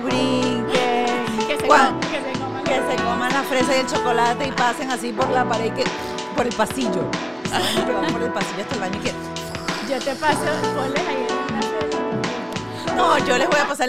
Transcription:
Already playing: D3 A3 C#4 F#4
0.06 B2 B3
0.11 B1 C#4 A4, kick, closed hi-hat
0.18 D4
0.42 A4, closed hi-hat
0.75 cross-stick, snare, closed hi-hat
1.07 F#4, closed hi-hat
1.27 D2, kick
1.38 A4, closed hi-hat
1.60 kick
1.70 B2 B3 C#4 E4, closed hi-hat
1.75 E4
1.80 D4
1.90 B1
2.02 cross-stick, snare, closed hi-hat
2.34 A1, kick, closed hi-hat
2.63 E2 E3 E4, kick, closed hi-hat
2.68 F#4 A4
2.78 B4
2.98 F#2 F#4, kick, closed hi-hat
3.30 cross-stick, snare, closed hi-hat
3.60 E2 E4, kick, closed hi-hat
3.94 A4, kick, closed hi-hat
4.24 F#4, closed hi-hat
4.44 kick
4.58 cross-stick, snare, closed hi-hat
4.90 closed hi-hat
5.17 B2 B3
5.21 B1 C#4 A4, kick, closed hi-hat
5.29 D4
5.53 closed hi-hat
5.86 cross-stick, snare, closed hi-hat
6.18 closed hi-hat
6.38 D2, kick
6.51 closed hi-hat
6.70 kick
6.81 B2 B3 C#4, closed hi-hat
6.85 E4
6.90 D4
7.01 B1
7.13 cross-stick, snare, closed hi-hat
7.45 A1, kick, closed hi-hat
7.74 E2 E3 E4, kick, closed hi-hat
7.79 F#4 A4
7.88 B4
8.09 F#2, kick, closed hi-hat
8.41 cross-stick, snare, closed hi-hat
8.71 E2, kick, closed hi-hat
8.93 kick
9.06 kick, closed hi-hat
9.36 closed hi-hat
9.55 kick
9.68 cross-stick, snare, closed hi-hat
10.01 closed hi-hat
10.28 B2 B3
10.32 B1 C#4 A4, kick, closed hi-hat
10.40 D4
10.63 A4, closed hi-hat
10.96 cross-stick, snare, closed hi-hat
11.29 F#4, closed hi-hat
11.49 D2, kick
11.59 A4, closed hi-hat
11.81 kick
11.92 B2 B3 C#4 E4, closed hi-hat
11.96 E4
12.01 D4
12.12 B1
12.24 cross-stick, snare, closed hi-hat
12.56 A1, kick, closed hi-hat
12.84 E2 E3 E4, kick, closed hi-hat
12.90 F#4 A4
12.99 B4
13.19 F#2 F#4, kick, closed hi-hat
13.52 cross-stick, snare, closed hi-hat

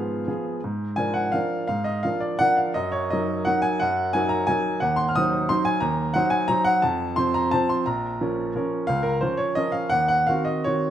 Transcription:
Already playing: G#2 F3 B3 G#4 F5
0.27 F3 B3 G#4
0.64 G#2
0.96 F3 D4 A#4 G#5
1.14 F#5
1.32 F3 D4 A#4 F5
1.68 G#2 F5
1.84 D#5
2.03 F3 D4 A#4 F5
2.20 D5
2.39 F3 D4 A#4 F#5
2.57 F5
2.74 F#2 D#5
2.92 C#5
3.10 F#3 D#4 A#4 D#5
3.45 F#3 D#4 A#4 F#5
3.62 G#5
3.80 F#2 F#5
4.13 F#3 D#4 A#4 G#5
4.29 A#5
4.47 F#3 D#4 A#4 G#5
4.80 D#2 F#5
4.96 C6
5.09 F6
5.16 F#3 D#4 C5 D#6
5.49 F#3 D#4 C5 C6
5.65 G#5
5.80 D#2 A#5
6.14 F#3 D#4 C5 F#5
6.30 G#5
6.48 F#3 D#4 C5 A#5
6.64 F#5
6.82 F2 A5
7.16 F3 C4 C5 C6
7.34 A#5
7.51 F3 C4 C5 A5
7.69 C6
7.86 A#1 A#5
8.21 F3 C#4 A#4
8.56 F3 C#4 A#4
8.87 C#2 F5
9.03 A#4
9.21 F3 C#4 A#4 C5
9.37 C#5
9.55 F3 C#4 A#4 D#5
9.72 F5
9.90 D#2 F#5
10.08 F#5
10.27 D#3 C4 F#4 F5
10.45 D#5
10.64 D#3 C4 F#4 C#5

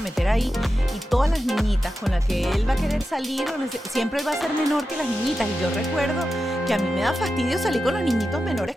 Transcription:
0.07 closed hi-hat
0.17 C4 F4 G#4 C5, kick, closed hi-hat
0.31 F1
0.40 closed hi-hat, open hi-hat
0.54 A#3 C4 F4 G#4 A#4, closed hi-hat
0.64 F1, kick, snare, clap, closed hi-hat
0.78 C4 F4 G#4 C5
0.88 closed hi-hat, open hi-hat
1.02 closed hi-hat
1.12 F1, kick, closed hi-hat
1.25 snare
1.35 closed hi-hat, open hi-hat
1.49 C4 F4 G#4 C5, closed hi-hat
1.58 kick, snare, clap, closed hi-hat
1.72 closed hi-hat
1.82 snare, closed hi-hat, open hi-hat
1.96 snare, closed hi-hat
2.06 C4 F4 G#4 C5, kick, closed hi-hat
2.20 snare
2.29 G#1, snare, closed hi-hat, open hi-hat
2.43 A#3 C4 F4 G#4 A#4, closed hi-hat
2.53 kick, snare, clap, closed hi-hat
2.67 C4 F4 G#4 C5
2.77 F1, closed hi-hat, open hi-hat
2.91 closed hi-hat
3.01 closed hi-hat
3.24 closed hi-hat, open hi-hat
3.38 C4 F4 G#4 C5, closed hi-hat
3.48 snare, clap, closed hi-hat
3.72 closed hi-hat, open hi-hat
3.85 snare, closed hi-hat
3.95 C4 F4 G#4 C5, closed hi-hat
4.19 closed hi-hat, open hi-hat
4.32 C4 F4 G#4 F5, snare, closed hi-hat
4.42 clap, closed hi-hat
4.56 C4 D#4 F4 G#4 D#5, closed hi-hat
4.65 snare, closed hi-hat, open hi-hat
4.80 closed hi-hat
4.90 F2 F3 C4 F4 G#4 C5, closed hi-hat, downlifter
5.27 closed hi-hat
5.37 closed hi-hat
5.74 closed hi-hat
5.84 closed hi-hat
6.21 closed hi-hat
6.31 closed hi-hat
6.69 closed hi-hat
6.79 closed hi-hat
7.16 closed hi-hat
7.26 closed hi-hat
7.63 closed hi-hat
7.73 closed hi-hat
8.10 closed hi-hat
8.20 closed hi-hat
8.58 closed hi-hat

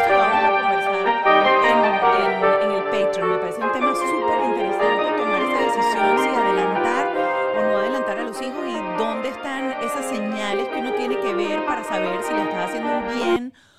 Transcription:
Already playing: G5
0.09 A#1 G3 D4 G4 D5 G5
0.28 A3 G5 A5
0.47 G3 D5 G5
0.68 G5
0.86 D5
1.05 A#3 G5 A#5
1.24 C2 C3 G3 D#4 G4 D#5 G5
1.44 C4 C6
1.63 A#3 A#5
1.83 A3 A5
1.92 G3 G5
2.01 C#2 F#3 G4 A#4 F#5 G5
2.22 E3 E5
2.41 D2 D3 G4 A4 D5
3.22 D2 F#4 A4 D5
3.60 F2 G#3 F4 G#4 C5 G#5
3.80 D4 D6
4.00 C4 C6
4.20 A#3 A#5
4.40 G#3 G#5
4.60 G3 G5
4.79 A#1 A#3 D4 G#4 D5 A#5
4.98 D#4 D#6
5.18 D4 D6
5.38 C4 C6
5.57 A#3 A#5
5.76 A#3 A#5
5.95 D#2 G3 D#4 G4 A#4 G5
6.16 C4 C6
6.35 F2 A#3 D#4 G4 A#4 A#5
6.55 G#3 G#5
6.73 G2 G3 F4 G4 B4 G5
6.94 F3 F5
7.14 C2 F3 D#4 G4 C5 F5
7.54 D#3 D#4 G4 C5 D#5
7.76 G#4
7.96 G4
8.15 D#4 F4
8.35 C2 C4 G4 D#5
8.55 F4
8.74 D#2 D#4 G4 C5
8.94 D4
9.14 D2 C4 F4 F5
9.34 A#3
9.53 D#2 C4 G4 D#5 G5
9.73 D4
9.92 F1 F2 C4 G#4 D5 F5
10.11 D#5
10.31 D2 G4 C5 G5
10.51 G4
10.69 D#2 D#4 G4 A#4
10.89 G#4
11.08 G1 G2 G4 A#4 D5
11.28 F4
11.46 F1 F2 D#4 C5 D#5
11.66 D4
11.85 G1 G2 D#4 A#4 D#5
12.05 F4
12.24 A#1 A#2 D#4 G4 G5
12.45 G#4
12.63 G#1 G#2 F4 A#4
12.83 D4 G4
13.00 G1 G2 A#3 A#4 G5
13.21 F4

